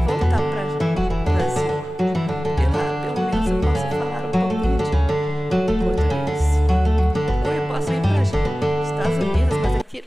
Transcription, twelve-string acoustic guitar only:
0.08 0.20 D3 medium
0.21 0.36 B2 medium
0.38 0.79 D3 medium
0.80 0.95 E3 loud
0.96 1.08 F#3 medium
1.10 1.26 E3 medium
1.26 1.38 D3 medium
1.39 1.54 B2 loud
1.56 1.68 D3 loud
1.69 1.78 D3 medium
1.99 2.14 F#3 medium
2.15 2.27 E3 medium
2.29 2.43 D3 medium
2.45 2.56 D3 medium
2.57 2.72 C#3 medium
2.74 3.15 D3 medium
3.16 3.31 F#3 medium
3.32 3.44 A3 loud
3.46 3.61 F#3 medium
3.62 3.74 D3 medium
3.75 3.90 C#3 loud
3.91 4.32 D3 medium
4.33 4.48 F#3 medium
4.50 4.62 A3 medium
4.63 4.78 F#3 medium
4.79 4.91 D3 loud
4.92 5.07 C#3 medium
5.09 5.50 D3 loud
5.51 5.66 F#3 loud
5.68 5.79 A3 loud
5.80 5.96 F#3 medium
5.97 6.09 D3 medium
6.10 6.25 C#3 loud
6.27 6.68 D3 loud
6.69 6.84 F#3 loud
6.85 6.97 A3 medium
6.98 7.13 F#3 medium
7.15 7.27 D3 loud
7.28 7.43 B2 medium
7.45 7.86 D3 medium
7.87 8.02 E3 medium
8.03 8.15 G3 loud
8.16 8.32 E3 medium
8.33 8.44 D3 loud
8.45 8.60 B2 loud
8.62 9.03 D3 loud
9.04 9.19 E3 loud
9.21 9.32 G3 medium
9.34 9.49 E3 medium
9.51 9.62 D3 loud
9.64 9.78 B2 medium

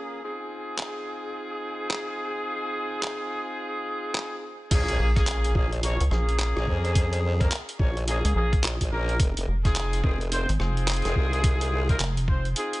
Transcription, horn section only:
0.00 0.20 A#3 medium
0.00 0.20 C#4 medium
0.00 0.20 F4 medium
0.00 0.20 G#4 medium
0.23 4.54 C4 medium
0.23 4.54 D#4 medium
0.23 4.54 F4 medium
0.23 4.54 G#4 medium
4.71 5.09 A#3 loud
4.71 5.09 C#4 loud
4.71 5.09 F4 loud
4.71 5.09 G#4 loud
5.16 5.53 A#3 loud
5.16 5.52 C#4 medium
5.16 5.52 F4 medium
5.16 5.52 G#4 loud
5.55 5.73 A#3 medium
5.55 5.73 C#4 medium
5.55 5.73 F4 medium
5.55 5.73 G#4 medium
5.83 6.01 A#3 medium
5.83 6.01 C#4 medium
5.83 6.01 F4 medium
5.83 6.01 C#5 loud
6.11 7.36 A#3 medium
6.11 7.36 C#4 medium
6.11 7.36 F4 medium
6.11 7.36 G#4 loud
7.41 7.52 A#3 medium
7.41 7.52 C#4 medium
7.41 7.52 F4 medium
7.41 7.52 A#4 loud
7.79 7.97 A#3 medium
7.79 7.97 C#4 medium
7.79 7.97 F4 medium
7.79 7.97 C#5 medium
8.07 8.32 A#3 medium
8.07 8.32 C#4 medium
8.07 8.32 F4 medium
8.07 8.32 G#4 loud
8.35 8.60 A#3 medium
8.35 8.60 C#4 medium
8.35 8.60 F4 medium
8.35 8.60 G#4 loud
8.92 9.16 A#3 loud
8.92 9.16 C#4 medium
8.92 9.16 F4 medium
8.92 9.16 A#4 loud
9.65 10.01 C4 loud
9.65 10.01 D#4 loud
9.65 10.01 F4 loud
9.65 10.01 G#4 loud
10.04 10.22 C4 medium
10.04 10.22 D#4 medium
10.04 10.22 F4 medium
10.04 10.22 G#4 loud
10.32 10.50 C4 medium
10.32 10.50 D#4 medium
10.32 10.50 F4 medium
10.32 10.50 C5 loud
10.60 11.85 C4 loud
10.60 11.85 D#4 medium
10.60 11.85 F4 medium
10.60 11.85 G#4 loud
11.89 12.01 C4 medium
11.89 12.01 D#4 medium
11.89 12.01 F4 medium
11.89 12.01 A#4 loud
12.28 12.46 C4 medium
12.28 12.46 D#4 medium
12.28 12.46 F4 medium
12.28 12.46 C5 medium
12.56 12.80 C4 medium
12.56 12.80 D#4 medium
12.56 12.80 F4 medium
12.56 12.80 G#4 medium

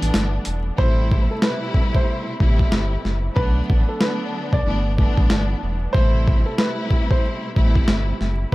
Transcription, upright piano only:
0.00 0.29 D5 medium
0.78 1.27 C5 loud
1.31 1.42 A4 medium
1.43 1.92 B4 medium
1.96 2.88 C5 medium
3.36 3.85 B4 loud
3.89 4.00 A4 medium
4.00 4.50 B4 medium
4.53 5.46 D5 medium
5.93 6.43 C5 loud
6.46 6.57 A4 medium
6.58 7.07 B4 medium
7.11 8.04 C5 medium

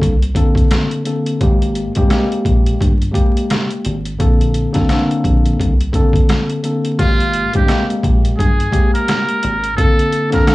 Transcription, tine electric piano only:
0.00 0.13 D3 loud
0.00 0.14 A#3 medium
0.00 0.14 C4 medium
0.00 0.14 A4 loud
0.34 1.00 D3 loud
0.34 1.01 A#3 medium
0.34 1.01 C4 medium
0.34 1.02 A4 loud
1.04 1.38 D3 medium
1.04 1.38 A#3 medium
1.04 1.39 C4 medium
1.04 1.39 A4 medium
1.40 1.91 C3 loud
1.40 1.91 G#3 medium
1.40 1.92 A#3 medium
1.40 1.92 G4 loud
1.96 2.07 C3 loud
1.96 2.08 G#3 medium
1.96 2.09 A#3 medium
1.96 2.09 G4 loud
2.08 2.91 C3 medium
2.08 2.92 G#3 medium
2.08 2.92 A#3 medium
2.08 2.92 G4 loud
3.12 3.95 C3 medium
3.12 3.96 G#3 medium
3.12 3.96 A#3 medium
3.12 3.97 G4 loud
4.19 4.70 D3 medium
4.19 4.70 A#3 medium
4.19 4.70 C4 medium
4.19 4.71 A4 loud
4.72 4.88 D3 loud
4.72 4.89 A#3 medium
4.72 4.90 C4 medium
4.72 4.90 A4 loud
4.89 5.71 D3 loud
4.89 5.72 A#3 medium
4.89 5.72 C4 medium
4.89 5.73 A4 loud
5.93 6.59 D3 loud
5.93 6.59 A#3 medium
5.93 6.60 C4 medium
5.93 6.60 A4 loud
6.63 6.96 D3 medium
6.63 6.96 A#3 medium
6.63 6.97 C4 medium
6.63 6.97 A4 medium
6.98 7.49 C3 loud
6.98 7.49 G#3 medium
6.98 7.50 A#3 medium
6.98 7.50 G4 loud
7.54 7.65 C3 loud
7.54 7.66 G#3 medium
7.54 7.67 A#3 medium
7.54 7.68 G4 loud
7.66 8.49 C3 medium
7.66 8.50 G#3 medium
7.66 8.50 A#3 medium
7.66 8.51 G4 medium
8.70 9.54 C3 medium
8.70 9.54 G#3 medium
8.70 9.54 A#3 medium
8.70 9.55 G4 loud
9.77 10.28 D3 medium
9.77 10.28 A#3 medium
9.77 10.29 C4 medium
9.77 10.29 A4 loud
10.30 10.46 D3 loud
10.30 10.47 A#3 medium
10.30 10.48 C4 medium
10.30 10.49 A4 loud
10.48 10.55 D3 loud
10.48 10.55 A#3 medium
10.48 10.55 C4 medium
10.48 10.55 A4 loud

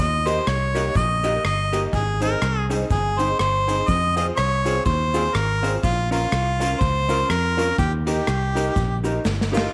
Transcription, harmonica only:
0.00 0.29 D#5 loud
0.27 0.49 C5 medium
0.47 0.96 C#5 medium
0.97 1.41 D#5 medium
1.45 1.81 D#5 medium
1.94 2.20 G#4 medium
2.23 2.68 A#4 medium
2.91 3.21 G#4 medium
3.19 3.39 C5 loud
3.40 3.89 C5 loud
3.88 4.16 D#5 loud
4.17 4.26 D#5 medium
4.36 4.82 C#5 loud
4.85 5.36 C5 loud
5.34 5.73 A#4 loud
5.84 6.10 F4 loud
6.12 6.82 F4 medium
6.81 7.31 C5 loud
7.29 7.78 A#4 medium
7.79 7.91 G4 medium
8.07 9.01 G4 medium
9.54 9.73 F4 medium

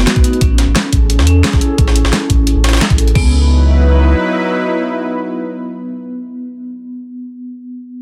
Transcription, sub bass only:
0.16 0.23 B1 medium
0.41 0.66 A1 loud
0.68 0.75 A1 medium
0.93 1.20 A1 medium
1.19 1.43 E2 medium
1.53 1.60 A1 medium
1.78 2.03 A1 loud
2.05 2.12 A1 medium
2.30 2.55 A1 medium
2.56 2.80 A1 loud
2.90 3.14 A1 loud
3.16 4.14 C#2 medium

